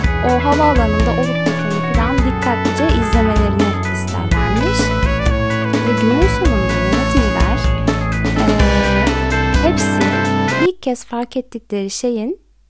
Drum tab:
CC |------------------|------------------|------------------|------------------|
HH |x-x-x-x-x-x-x-x-x-|x-x-x-x-x-x-x-x-x-|x-x-x-x-x-x-x-x-x-|x-x-x-x-x-x-x-x---|
SD |----o---o---o-o---|----o-o-o-o-o-----|----o-------o---o-|--o-o-o-o---o--ooo|
BD |o-----o-o-------o-|o-----o-o-o-------|o-----o-o-------o-|o-----o-o-o-------|

CC |x-----------------|
HH |--x-x-x-x-x-x-x-x-|
SD |--o-o---o-o-o---o-|
BD |o-------o---------|